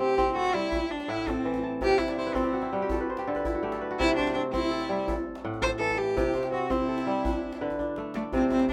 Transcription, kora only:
Already playing: C3 A3 D4 C5
0.00 C4
0.18 C4
0.35 A4
0.54 G3
1.08 A2 F#5
1.27 A4
1.45 E3
1.63 A5
1.82 C3
1.90 F#5
1.99 E5
2.09 D5
2.18 C5
2.27 B4
2.35 C4 A4
2.44 G4
2.53 F#4
2.62 E4
2.73 G3 F#4
2.82 G4
2.91 A4
3.01 B4
3.10 C5
3.18 G4
3.27 D3 A4
3.36 B4
3.45 E4
3.55 F#4
3.63 A3 G4
3.72 A4
3.81 B4
3.91 F#4
4.00 C3
4.18 C5
4.35 C4
4.53 C4
4.71 A4
4.89 G3
5.08 A4
5.44 A2 F#5
5.62 A4
5.80 E3
5.98 A5
6.17 C3
6.34 C5
6.52 C4
6.70 C4
6.88 A4
7.07 G3
7.25 D4
7.61 D3 B4
7.79 D4
7.98 A3
8.15 D5
8.33 C3
8.51 E4

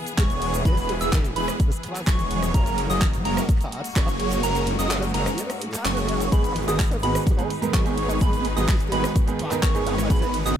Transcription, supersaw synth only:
0.18 E3 G#3 B3 G#4 C#5
0.65 E3 G#3 B3 G#4 B4
1.01 E3 G#3 B3 G#4 E5
1.36 E3 G#3 B3 G#4 B4
2.07 E3 G#3 B3 G#4 C#5
2.54 F#3 A#3 C#4 G#4 A#4
2.90 F#3 A#3 C#4 G#4 D#5
3.25 F#3 A#3 C#4 G#4 A#4
3.96 F#3 A#3 C#4 G#4 C#5
4.43 F#3 A#3 C#4 G#4 A#4
4.79 F#3 A#3 C#4 G#4 D#5
5.14 F#3 A#3 C#4 G#4 A#4
5.85 F#3 A#3 C#4 G#4 C#5
6.32 D#3 G#3 B3 G#4 B4
6.68 D#3 G#3 B3 G#4 D#5
7.03 D#3 G#3 B3 G#4 B4
7.74 D#3 G#3 B3 G#4 C#5
8.21 D#3 G#3 B3 G#4 B4
8.57 D#3 G#3 B3 G#4 D#5
8.92 D#3 G#3 B3 G#4 B4
9.63 D#3 G#3 B3 G#4 C#5
10.10 D#3 G#3 B3 G#4 B4
10.46 D#3 G#3 B3 G#4 D#5

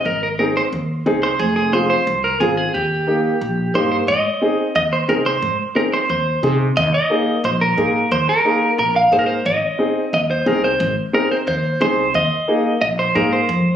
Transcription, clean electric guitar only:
0.06 A#4
0.23 A#4
0.39 A#4
0.57 C5
1.23 C5
1.40 G#4
1.56 G#4
1.73 C5
1.90 C5
2.24 A#4
2.40 G#4
2.57 G#4
2.74 G4
3.75 C5
3.92 C5
4.08 D#5
4.76 D#5
4.93 C5
5.09 A#4
5.26 C5
5.76 A#4
5.93 C5
6.10 C5
6.77 D#5
6.94 D#5
7.45 C5
7.61 A#4
8.12 C5
8.29 A#4
8.79 A#4
8.96 F5
9.13 C5
9.19 A#4
9.26 C5
9.46 D#5
10.14 D#5
10.31 C5
10.47 A#4
10.64 C5
11.14 A#4
11.31 C5
11.48 C5
11.82 C5
12.15 D#5
12.81 D#5
12.99 C5
13.15 A#4
13.33 C5

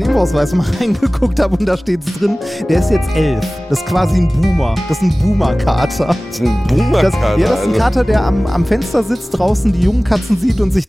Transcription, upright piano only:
0.02 C#3 G#3 D#4
0.07 E4 C5
0.13 F4
2.28 G#4 F5
2.41 F4 C#5
2.61 C4 G#4
2.72 F3 C4 G5
2.77 G#3 D#5
5.41 A#2 A#3 C4
5.46 G#3 C5
5.51 C#4
7.13 C5 G#5
7.47 G#4 F5
7.66 F4 C#5
8.10 C3 G#3 D#4
8.15 F4 A#4

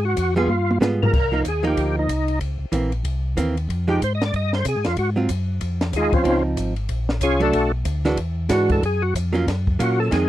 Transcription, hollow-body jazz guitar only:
0.36 G3 B3 F4 G#4
0.81 G3 B3 F4 G#4
1.32 F3 A#3 D#4
1.63 F3 A#3 D#4
2.72 E3 A#3 C4
3.37 E3 A#3 C4
3.88 F3 G#3 D#4 G4
5.16 F#3 C4 F4
6.24 F3 C4 D#4
7.40 F#3 A3 D4
8.05 E3 G#3 D4 F#4
8.49 E3 G#3 D4 F#4
9.33 F#3 A#3 C#4 F4
9.79 F#3 A#3 C#4 F4
10.11 D#3 G#3 C4

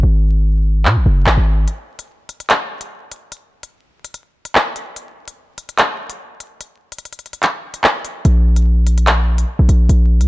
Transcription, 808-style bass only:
0.03 G#1
0.85 B2
0.96 G#1
1.06 F#1
1.26 G#1
1.37 G#1
8.25 A#1
9.59 A#1
9.69 A#1
9.89 A#1
10.21 C#2

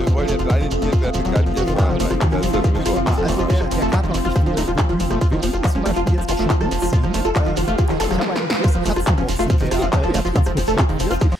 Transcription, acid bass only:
0.07 F3
0.18 F3
0.28 A3
0.39 F4
0.50 F3
0.61 F3
0.82 A3
0.93 F4
1.03 F#3
1.14 F3
1.25 F#3
1.36 D#3
1.46 F3
1.57 F#4
1.68 F4
1.78 F3
1.89 F3
2.00 A3
2.11 F4
2.21 F3
2.32 F3
2.53 A3
2.64 F4
2.75 D#3
2.96 F4
3.07 F3
3.18 F3
3.28 A3
3.39 F4
3.50 F3
3.61 F3
3.82 A3
3.93 F4
4.03 D#3
4.25 F4
4.36 F3
4.46 F3
4.57 A3
4.68 F4
4.78 F3
4.89 F3
5.11 A3
5.21 F4
5.32 D#3
5.53 F4
5.64 F3
5.75 F3
5.86 A3
5.96 F4
6.07 F3
6.18 F3
6.39 A3
6.50 F4
6.61 D#3
6.82 F4
6.93 F3
7.03 F3
7.14 A3
7.25 F4
7.36 F3
7.46 F3
7.68 A3
7.78 F4
7.89 D#3
8.11 F#3
8.64 F3
8.75 F3
8.86 A3
8.96 F4
9.07 F3
9.18 F3
9.39 A3
9.50 F4
9.61 D#3
9.82 F4
9.93 F3
10.03 F3
10.14 A3
10.25 F4
10.36 F3
10.46 F3
10.68 A3
10.79 F4
10.89 D#3
11.11 F4
11.21 F3
11.32 F3

